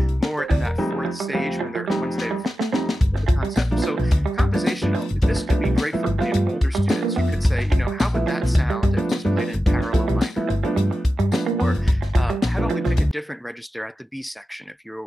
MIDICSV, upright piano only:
0, 0, Header, 1, 2, 480
1, 0, Start_track
1, 0, Tempo, 555042
1, 679, Time_signature, 4, 2, 24, 8
1, 11340, End_track
2, 0, Start_track
2, 0, Title_t, "Upright piano"
2, 0, Program_c, 0, 0
2, 201, Note_on_c, 0, 70, 64
2, 321, Note_off_c, 0, 70, 0
2, 331, Note_on_c, 0, 72, 63
2, 436, Note_off_c, 0, 72, 0
2, 442, Note_on_c, 0, 74, 69
2, 561, Note_off_c, 0, 74, 0
2, 566, Note_on_c, 0, 70, 61
2, 676, Note_on_c, 0, 41, 97
2, 677, Note_on_c, 0, 60, 86
2, 677, Note_on_c, 0, 63, 98
2, 678, Note_on_c, 0, 55, 92
2, 678, Note_on_c, 0, 57, 80
2, 794, Note_off_c, 0, 70, 0
2, 916, Note_off_c, 0, 41, 0
2, 917, Note_off_c, 0, 55, 0
2, 917, Note_off_c, 0, 57, 0
2, 917, Note_off_c, 0, 60, 0
2, 917, Note_off_c, 0, 63, 0
2, 1160, Note_on_c, 0, 55, 82
2, 1160, Note_on_c, 0, 57, 82
2, 1162, Note_on_c, 0, 41, 86
2, 1162, Note_on_c, 0, 60, 88
2, 1162, Note_on_c, 0, 65, 91
2, 1399, Note_off_c, 0, 41, 0
2, 1399, Note_off_c, 0, 55, 0
2, 1399, Note_off_c, 0, 57, 0
2, 1400, Note_off_c, 0, 60, 0
2, 1400, Note_off_c, 0, 65, 0
2, 1637, Note_on_c, 0, 57, 87
2, 1639, Note_on_c, 0, 41, 96
2, 1639, Note_on_c, 0, 55, 81
2, 1640, Note_on_c, 0, 63, 100
2, 1641, Note_on_c, 0, 60, 80
2, 2004, Note_off_c, 0, 41, 0
2, 2004, Note_off_c, 0, 57, 0
2, 2005, Note_off_c, 0, 55, 0
2, 2005, Note_off_c, 0, 60, 0
2, 2005, Note_off_c, 0, 63, 0
2, 2359, Note_on_c, 0, 41, 81
2, 2361, Note_on_c, 0, 57, 75
2, 2362, Note_on_c, 0, 55, 75
2, 2363, Note_on_c, 0, 60, 71
2, 2364, Note_on_c, 0, 63, 102
2, 2486, Note_off_c, 0, 41, 0
2, 2487, Note_off_c, 0, 57, 0
2, 2488, Note_off_c, 0, 55, 0
2, 2488, Note_off_c, 0, 60, 0
2, 2488, Note_off_c, 0, 63, 0
2, 3209, Note_on_c, 0, 57, 81
2, 3209, Note_on_c, 0, 62, 107
2, 3210, Note_on_c, 0, 58, 75
2, 3212, Note_on_c, 0, 53, 87
2, 3261, Note_off_c, 0, 58, 0
2, 3267, Note_on_c, 0, 59, 81
2, 3559, Note_off_c, 0, 57, 0
2, 3559, Note_off_c, 0, 62, 0
2, 3560, Note_off_c, 0, 53, 0
2, 3588, Note_off_c, 0, 59, 0
2, 3928, Note_on_c, 0, 53, 101
2, 3929, Note_on_c, 0, 59, 88
2, 3930, Note_on_c, 0, 57, 89
2, 3930, Note_on_c, 0, 62, 103
2, 4040, Note_off_c, 0, 53, 0
2, 4040, Note_off_c, 0, 59, 0
2, 4041, Note_off_c, 0, 57, 0
2, 4041, Note_off_c, 0, 62, 0
2, 4166, Note_on_c, 0, 53, 100
2, 4166, Note_on_c, 0, 57, 86
2, 4168, Note_on_c, 0, 59, 84
2, 4168, Note_on_c, 0, 62, 100
2, 4342, Note_off_c, 0, 53, 0
2, 4342, Note_off_c, 0, 57, 0
2, 4343, Note_off_c, 0, 59, 0
2, 4343, Note_off_c, 0, 62, 0
2, 4519, Note_on_c, 0, 53, 96
2, 4521, Note_on_c, 0, 57, 94
2, 4521, Note_on_c, 0, 62, 107
2, 4523, Note_on_c, 0, 59, 91
2, 4646, Note_off_c, 0, 53, 0
2, 4647, Note_off_c, 0, 57, 0
2, 4647, Note_off_c, 0, 62, 0
2, 4648, Note_off_c, 0, 59, 0
2, 4755, Note_on_c, 0, 53, 91
2, 4758, Note_on_c, 0, 59, 83
2, 4759, Note_on_c, 0, 57, 89
2, 4760, Note_on_c, 0, 62, 96
2, 4940, Note_off_c, 0, 53, 0
2, 4941, Note_off_c, 0, 59, 0
2, 4942, Note_off_c, 0, 57, 0
2, 4942, Note_off_c, 0, 62, 0
2, 5127, Note_on_c, 0, 57, 86
2, 5128, Note_on_c, 0, 53, 99
2, 5128, Note_on_c, 0, 64, 97
2, 5131, Note_on_c, 0, 59, 83
2, 5239, Note_off_c, 0, 53, 0
2, 5239, Note_off_c, 0, 57, 0
2, 5239, Note_off_c, 0, 64, 0
2, 5241, Note_off_c, 0, 59, 0
2, 5366, Note_on_c, 0, 57, 93
2, 5367, Note_on_c, 0, 53, 93
2, 5367, Note_on_c, 0, 59, 87
2, 5367, Note_on_c, 0, 65, 116
2, 5661, Note_off_c, 0, 53, 0
2, 5661, Note_off_c, 0, 57, 0
2, 5661, Note_off_c, 0, 59, 0
2, 5661, Note_off_c, 0, 65, 0
2, 5959, Note_on_c, 0, 57, 73
2, 5960, Note_on_c, 0, 53, 96
2, 5963, Note_on_c, 0, 59, 80
2, 5963, Note_on_c, 0, 69, 72
2, 5964, Note_on_c, 0, 62, 103
2, 6184, Note_off_c, 0, 69, 0
2, 6199, Note_on_c, 0, 76, 80
2, 6422, Note_off_c, 0, 76, 0
2, 6435, Note_off_c, 0, 57, 0
2, 6436, Note_off_c, 0, 53, 0
2, 6438, Note_off_c, 0, 59, 0
2, 6438, Note_off_c, 0, 62, 0
2, 7040, Note_on_c, 0, 53, 89
2, 7040, Note_on_c, 0, 59, 84
2, 7042, Note_on_c, 0, 64, 102
2, 7043, Note_on_c, 0, 57, 89
2, 7392, Note_off_c, 0, 59, 0
2, 7393, Note_off_c, 0, 53, 0
2, 7394, Note_off_c, 0, 57, 0
2, 7394, Note_off_c, 0, 64, 0
2, 7755, Note_on_c, 0, 53, 109
2, 7757, Note_on_c, 0, 57, 90
2, 7758, Note_on_c, 0, 59, 94
2, 7760, Note_on_c, 0, 62, 104
2, 7872, Note_off_c, 0, 53, 0
2, 7872, Note_off_c, 0, 57, 0
2, 7873, Note_off_c, 0, 59, 0
2, 7874, Note_off_c, 0, 62, 0
2, 7996, Note_on_c, 0, 53, 94
2, 7997, Note_on_c, 0, 57, 87
2, 7998, Note_on_c, 0, 59, 87
2, 7999, Note_on_c, 0, 62, 109
2, 8175, Note_off_c, 0, 53, 0
2, 8176, Note_off_c, 0, 57, 0
2, 8176, Note_off_c, 0, 59, 0
2, 8176, Note_off_c, 0, 62, 0
2, 8353, Note_on_c, 0, 57, 83
2, 8355, Note_on_c, 0, 59, 78
2, 8356, Note_on_c, 0, 53, 99
2, 8359, Note_on_c, 0, 62, 107
2, 8481, Note_off_c, 0, 57, 0
2, 8482, Note_off_c, 0, 59, 0
2, 8483, Note_off_c, 0, 53, 0
2, 8484, Note_off_c, 0, 62, 0
2, 8594, Note_on_c, 0, 53, 95
2, 8595, Note_on_c, 0, 57, 88
2, 8597, Note_on_c, 0, 64, 96
2, 8598, Note_on_c, 0, 59, 82
2, 8778, Note_off_c, 0, 53, 0
2, 8778, Note_off_c, 0, 57, 0
2, 8779, Note_off_c, 0, 59, 0
2, 8779, Note_off_c, 0, 64, 0
2, 8960, Note_on_c, 0, 57, 86
2, 8960, Note_on_c, 0, 59, 87
2, 8963, Note_on_c, 0, 53, 81
2, 8964, Note_on_c, 0, 64, 97
2, 9073, Note_off_c, 0, 57, 0
2, 9073, Note_off_c, 0, 59, 0
2, 9075, Note_off_c, 0, 53, 0
2, 9076, Note_off_c, 0, 64, 0
2, 9203, Note_on_c, 0, 59, 84
2, 9205, Note_on_c, 0, 53, 97
2, 9205, Note_on_c, 0, 57, 89
2, 9207, Note_on_c, 0, 62, 106
2, 9497, Note_off_c, 0, 59, 0
2, 9498, Note_off_c, 0, 53, 0
2, 9498, Note_off_c, 0, 57, 0
2, 9499, Note_off_c, 0, 62, 0
2, 9791, Note_on_c, 0, 53, 92
2, 9791, Note_on_c, 0, 57, 72
2, 9794, Note_on_c, 0, 59, 76
2, 9794, Note_on_c, 0, 62, 95
2, 10269, Note_off_c, 0, 53, 0
2, 10269, Note_off_c, 0, 57, 0
2, 10271, Note_off_c, 0, 59, 0
2, 10271, Note_off_c, 0, 62, 0
2, 10876, Note_on_c, 0, 53, 97
2, 10878, Note_on_c, 0, 57, 77
2, 10879, Note_on_c, 0, 59, 79
2, 10881, Note_on_c, 0, 62, 98
2, 11229, Note_off_c, 0, 53, 0
2, 11230, Note_off_c, 0, 57, 0
2, 11230, Note_off_c, 0, 59, 0
2, 11231, Note_off_c, 0, 62, 0
2, 11340, End_track
0, 0, End_of_file